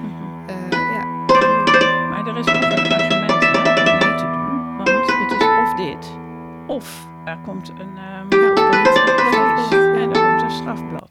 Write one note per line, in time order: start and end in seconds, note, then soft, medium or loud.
0.00 8.53 E2 medium
0.72 1.35 B4 medium
1.29 1.41 C5 medium
1.35 1.67 D5 medium
1.41 1.73 C5 medium
1.67 1.80 D5 medium
1.74 2.79 C5 medium
1.81 2.79 D5 medium
2.47 2.54 E5 medium
2.54 2.62 E5 medium
2.62 2.70 E5 medium
2.71 2.77 E5 medium
2.77 2.85 E5 medium
2.85 2.90 E5 medium
2.90 2.99 E5 medium
2.99 3.10 E5 medium
3.10 3.42 E5 medium
3.29 3.54 D5 medium
3.42 3.65 E5 medium
3.54 3.76 D5 medium
3.65 3.86 E5 medium
3.77 4.01 D5 medium
3.86 4.78 E5 medium
4.01 5.00 D5 medium
4.86 5.14 C5 medium
5.08 5.31 B4 medium
5.31 6.40 B4 soft
5.41 7.73 A4 medium
8.32 9.57 G4 medium
8.54 10.99 E2 medium
8.54 9.32 A4 medium
8.73 8.91 B4 medium
8.85 9.07 C5 medium
8.96 9.94 D5 medium
9.07 9.24 C5 medium
9.18 10.27 B4 medium
9.32 10.14 A4 medium
9.72 10.97 G4 medium
10.15 10.99 A4 medium